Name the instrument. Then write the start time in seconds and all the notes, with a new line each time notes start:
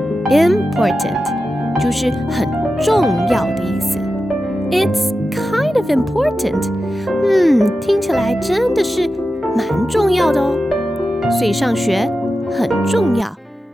upright piano
Already playing: G#2 D#3 G#3 C4 G#4 C5
0.10 G#3
0.25 G2 G5
0.44 A#3
0.60 D3
0.76 D4 F5
0.89 G#5
0.95 D3
1.01 G5
1.12 D4 G#5
1.26 A#3 G5
1.44 D3
1.60 A#3
1.75 D#2 G5
1.94 C4
2.12 A#2
2.28 D#4
2.45 A#2
2.52 F5
2.62 D#4 D5
2.77 C4 D#5
2.91 F5
2.96 A#2
3.03 G5
3.14 C4 F5
3.30 C2 E5
3.47 C4
3.64 G2
3.81 D4
3.97 G2
4.14 D4
4.30 C4 D5
4.49 G2
4.66 C4
4.82 G#2 C5
5.02 C4
5.20 D#3
5.37 D#4 A#4
5.58 D#3
5.77 D#4
5.96 D2 A4
6.17 C4
6.25 A4
6.37 D4 F#4
6.53 G2 A#4
6.82 D4 G4
7.07 A#3 D4 G4 C5
7.35 D4 G4
7.61 A#3 D4 G4 D5
7.88 D4 G4
8.13 C2 E5
8.41 E4 G4
8.67 C4 E4 G4
8.93 E4 G4
9.17 C4 E4 G4
9.43 E4 G4 A4
9.69 D#2 A#4
9.96 F4 G4
10.19 A#3 F4 G4 C5
10.47 F4 G4
10.71 A#3 F4 G4 D5
10.99 F4 G4
11.22 A#2 F5
11.48 C#4 F4
11.72 A#3 C#4 F4
11.97 C#4 F4
12.22 A#3 C#4 F4
12.46 C#4 F4
12.70 G2 A#4
12.97 D4 G4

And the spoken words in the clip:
important 就是很重要的意思。It's kind of important，嗯，听起来真的是蛮重要的哦。所以上学很重要。